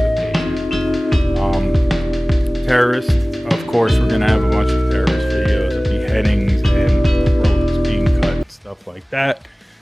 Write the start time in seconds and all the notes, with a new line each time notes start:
Already playing: A1 D#5
0.17 snare, closed hi-hat
0.34 F1 C4 D#4 F4 G#4 D#5, snare, closed hi-hat
0.57 closed hi-hat
0.71 F1 C4 D#4 F4 G#4 D#5, closed hi-hat
0.94 closed hi-hat
1.11 E1 B3 D4 E4 G4 D5, kick, closed hi-hat
1.36 closed hi-hat
1.53 closed hi-hat
1.74 kick, closed hi-hat
1.91 snare, closed hi-hat
2.13 closed hi-hat
2.29 kick, closed hi-hat
2.55 closed hi-hat
2.69 closed hi-hat
2.93 closed hi-hat
3.09 G1, kick, closed hi-hat
3.33 closed hi-hat
3.51 snare, closed hi-hat
3.73 snare, closed hi-hat
3.87 B1 B3 D#4 F#4 A4 D#5, kick, closed hi-hat
4.10 closed hi-hat
4.28 B1 A4, kick, closed hi-hat
4.52 closed hi-hat
4.69 closed hi-hat
4.91 closed hi-hat
5.07 C5, snare, closed hi-hat
5.30 closed hi-hat
5.45 kick, closed hi-hat
5.71 B4, closed hi-hat
5.85 kick, closed hi-hat
6.08 kick, closed hi-hat
6.25 A1, kick, closed hi-hat
6.48 kick, closed hi-hat
6.64 E1 B3 D4 E4 G4 D5, kick, closed hi-hat
6.87 kick, closed hi-hat
7.04 E1 B3 D4 E4 G4, kick, closed hi-hat
7.09 B4
7.26 kick, closed hi-hat
7.44 E1 B3 D4 E4 G4 D5, kick, closed hi-hat
7.68 closed hi-hat
7.85 closed hi-hat
8.06 kick, closed hi-hat
8.23 snare, closed hi-hat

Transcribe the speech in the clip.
the pavement um terrorists of course, we're going to have a bunch of terrorist videos of beheadings and throats being cut, stuff like that.